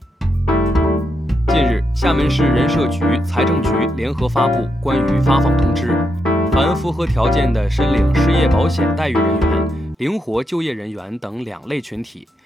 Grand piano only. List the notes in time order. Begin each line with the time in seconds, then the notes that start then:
0.48 G3 A3 E4
0.75 G3 A3 E4
0.84 G3 A3 E4
1.48 G3 C#4 F4
2.02 G3 C4 D4
2.39 E3 A#3 D4
2.56 E3 A#3 D4
3.01 E3 A#3 D4
3.37 G3 A3 E4
3.65 G3 A3 E4
3.73 G3 A3 E4
4.36 G3 C#4 F4
4.90 G3 C4 D4
5.26 E3 A#3 D4
5.44 E3 A#3 D4
5.88 E3 A#3 D4
6.25 G3 A3 E4
6.52 G3 A3 E4
6.62 G3 A3 G4
7.24 G3 C#4 F4
7.78 G3 C4 D4
8.15 E3 A#3 D4
8.33 E3 A#3 C4
8.78 E3 A#3 D4
9.15 G3 A3 E4
9.42 G3 A3 E4
9.51 G3 A3 E4